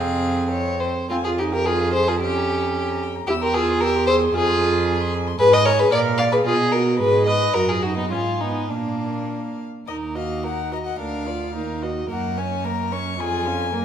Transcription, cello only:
Already playing: F2
1.10 F2
3.29 E2
4.34 F2
5.39 G#2
5.92 A#2
6.45 B2
6.99 G#2
7.55 F#2
8.12 G#2
8.70 A#2
9.88 D#2
10.99 D2
11.54 D#2
12.10 F#2
13.18 F2
13.73 F#2

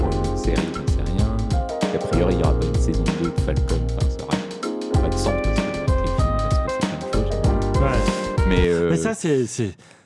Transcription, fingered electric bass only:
Already playing: F1
0.44 G#1
0.76 muted fingered electric bass stroke
0.88 F1
1.19 G#1
2.14 A#1
2.45 A#1
2.94 G#1
3.26 muted fingered electric bass stroke
3.38 C2
3.70 A#1
4.95 F1
5.44 G#1
5.76 muted fingered electric bass stroke
5.88 F1
6.19 G#1
7.14 F#1
7.45 G1
7.94 G1
8.26 muted fingered electric bass stroke
8.38 F1

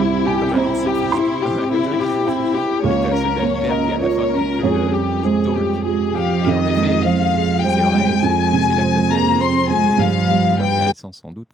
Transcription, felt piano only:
Already playing: C2 G3 E5
0.27 G#5
0.55 C4 C5 A#5
1.12 C6
2.27 G5
2.84 C#2 F5
3.42 A#3
3.72 D#5
4.02 F4 A#4 C#5
4.63 F2 C#5
5.24 G#3 C5
5.85 F4 G4
6.46 F2
6.76 G#3
7.05 C5
7.33 G#4
7.64 C5
7.94 G#3
8.22 F2
8.53 C3
8.83 C5
9.11 G#4
9.41 C5
9.70 G#3
9.98 G2
10.29 G3
10.59 B4
10.87 G4

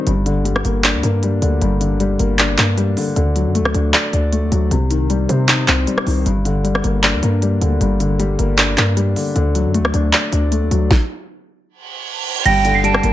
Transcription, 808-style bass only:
0.07 G1
0.65 G1
0.94 D2
1.03 G2
1.42 D2
1.62 G1
2.19 G1
2.58 G2
3.16 D2
3.46 F#2
3.60 D2
3.74 D2
4.13 D2
4.43 D#2
4.52 D2
4.71 C2
5.29 C3
5.68 C2
6.07 C2
6.26 G1
6.84 G1
7.14 D2
7.23 G2
7.62 D2
7.81 G1
8.39 G1
8.78 G2
9.36 D2
9.65 F#2
9.80 D2
9.94 D2
10.33 D2
10.62 D#2
10.71 D2
12.45 G1
13.03 G1

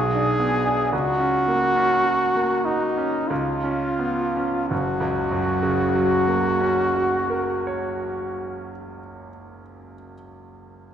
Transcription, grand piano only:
Already playing: B1
0.15 D4
0.40 B3
0.66 D4
0.93 C#2
1.20 C#4
1.48 A#3
1.76 C#4
2.05 F#4
2.36 A#3
2.66 F#4
2.97 C#4
3.30 C#2
3.64 C#4
3.99 B3
4.36 C#4
4.71 F#1
5.00 C#2
5.31 F#2
5.63 C#3
5.95 F#3
6.27 A#3
6.60 C#4
6.95 F#4
7.30 A#4
7.67 C#5

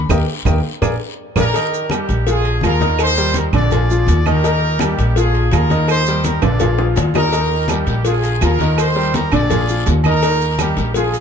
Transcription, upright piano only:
Already playing: B5
0.10 G4 A#4 D#5
0.47 G4 A#4 D#5
0.82 G#4 A#4 D5
1.36 G#4 A#4 D5
1.55 D#3 D#4 D#5
1.90 G3 G4 A#4
2.27 F3 F4 G#4
2.63 F3 F4 G#4
2.81 D#3 D#4 D#5
3.17 G3 G4 A#4
3.54 D3 D4 D5
3.72 F3 F4 G#4
3.91 F3 F4 G#4
4.26 D#3 D#4 D#5
4.44 D#3 D#4 D#5
4.80 G3 G4 A#4
5.17 F3 F4 G#4
5.52 F3 F4 G#4
5.71 D#3 D#4 D#5
6.08 G3 G4 A#4
6.43 D3 D4 D5
6.60 F3 F4 G#4
6.79 F3 F4 G#4
7.15 D#3 D#4 D#5
7.33 D#3 D#4 D#5
7.70 G3 G4 A#4
8.05 F3 F4 G#4
8.43 F3 F4 G#4
8.61 D#3 D#4 D#5
8.96 G3 G4 A#4
9.32 D3 D4 D5
9.51 F3 F4 G#4
9.70 F3 F4 G#4
10.06 D#3 D#4 D#5
10.24 D#3 D#4 D#5
10.60 G3 G4 A#4
10.96 F3 F4 G#4

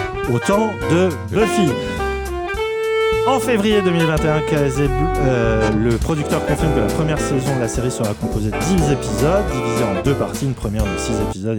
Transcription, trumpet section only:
0.41 F4 A#4 D5 G5
0.81 E4 A#4 C5 F#5
5.60 D#4 A4 B4 G5

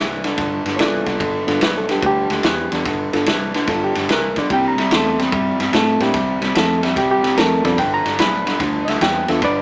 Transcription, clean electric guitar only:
Already playing: G2 E3
0.24 G2 D3
0.37 G2 D3
0.65 G2 D3
0.79 G2 E3
1.07 G2 D3
1.20 G2 D3
1.48 G2 D3
1.61 G2 E3
1.89 G2 D3
2.02 G2 D3
2.31 G2 D3
2.44 G2 E3
2.72 G2 D3
2.85 G2 D3
3.13 G2 D3
3.27 G2 E3
3.55 G2 D3
3.69 G2 D3
3.96 G2 D3
4.10 G2 E3
4.37 G2 D3
4.51 C3 G3
4.78 C3 G3
4.92 C3 A3
5.19 C3 G3
5.33 C3 G3
5.60 C3 G3
5.73 C3 A3
6.01 C3 G3
6.14 C3 G3
6.42 C3 G3
6.55 C3 A3
6.83 C3 G3
6.96 C3 G3
7.23 C3 G3
7.37 C3 A3
7.64 C3 G3
7.78 G2 D3
8.05 G2 D3
8.19 G2 E3
8.46 G2 D3
8.60 G2 D3
8.88 G2 D3
9.01 G2 E3
9.28 G2 D3
9.42 G2 D3

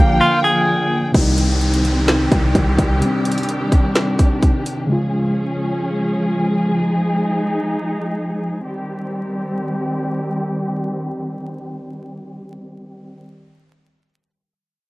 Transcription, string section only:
Already playing: D3 F3 A#3 G5
1.14 D#3 G3 C4 G4
3.02 D4
4.89 F3 G#3 C#4 G#4
6.77 D#4
8.64 D#3 G3 C4 G4

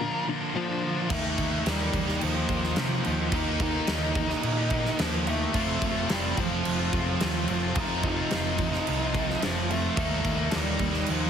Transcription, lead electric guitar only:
Already playing: A#4
0.55 F3 F4
1.12 A3 A4
1.68 G3 G4
2.23 F3 F4
3.34 D#4 D#5
3.62 D#4 D#5
5.00 F3 F4
5.29 A3 A4
6.11 G3 G4
6.39 F3 F4
7.78 D#4 D#5
8.06 D#4 D#5
9.44 F3 F4
9.71 A3 A4
10.55 G3 G4
11.11 F3 F4

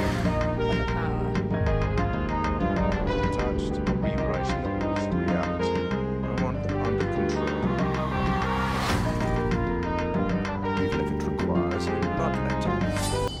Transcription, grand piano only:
Already playing: G3 G4 C5
0.25 D#3 D#4 D#5
0.57 G3 G4 A#4
0.87 G3 G4 A#4
1.19 G3 G4 A#4
1.51 D#3 D#4 D#5
1.66 D#3 D#4 D#5
1.83 G#3 G#4 C5
2.13 G#3 G#4 C5
2.45 G#3 G#4 C5
2.76 D3 D4 D5
3.07 G3 G4 B4
3.39 G3 G4 B4
3.71 G3 G4 B4
4.02 D#3 D#4 D#5
4.17 D#3 D#4 D#5
4.34 G3 G4 C5
4.65 G3 G4 C5
4.96 G3 G4 C5
5.28 F3 F4 F5
5.59 G#3 G#4 C5
5.90 G#3 G#4 C5
6.22 G#3 G#4 C5
6.53 D3 D4 D5
6.69 D3 D4 D5
6.85 G3 G4 B4
7.15 G3 G4 B4
7.48 G3 G4 B4
7.78 D#3 D#4 D#5
8.11 G3 G4 C5
8.42 G3 G4 C5
8.73 G3 G4 C5
9.05 D#3 D#4 D#5
9.21 D#3 D#4 D#5
9.37 A#3 A#4
9.68 A#3 A#4
9.99 A#3 A#4
10.30 D3 D4 D5
10.62 G3 G4 A#4
10.93 G3 G4 A#4
11.23 G3 G4 A#4
11.54 F3 F4 F5
11.70 F3 F4 F5
11.86 G#3 G#4 C5
12.18 G#3 G#4 C5
12.49 G#3 G#4 C5
12.80 D3 D4 D5
13.12 G3 G4 B4

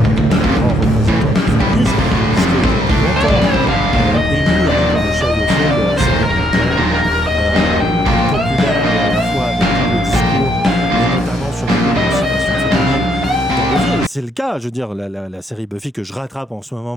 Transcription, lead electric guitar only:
3.16 D5
3.69 F5
4.14 D5 D#5
4.68 D5
4.96 D#5
5.22 D#5
5.71 D5
5.97 C5
6.24 A#4
7.27 D#5
7.80 G5
8.34 F5
8.86 D#5
9.13 F5
9.63 F5
10.16 G5
10.68 F5
11.97 D#5
12.13 D5
12.23 D#5
12.75 F5
13.24 G5
13.78 F5

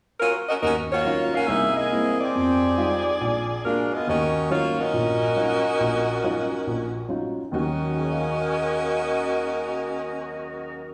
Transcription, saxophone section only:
0.20 F#3 C#4 F4 A#4
0.49 C#4 F#4 A#4 D#5
0.63 C#4 F#4 A#4 D#5
0.92 A#3 F4 F#4 C#5
1.35 C#4 F#4 A#4 F5
1.47 A#3 D#4 G#4 E5
1.76 A#3 E4 G#4 D#5
2.21 C4 G4 G#4 D5
3.65 G#3 D4 F4 A#4
3.94 B3 F4 G#4 D#5
4.09 C#4 F#4 A#4 D#5
4.51 A#3 F4 F#4 C#5
4.80 C#4 F#4 A#4 D#5
7.54 C#4 F#4 A#4 D#5

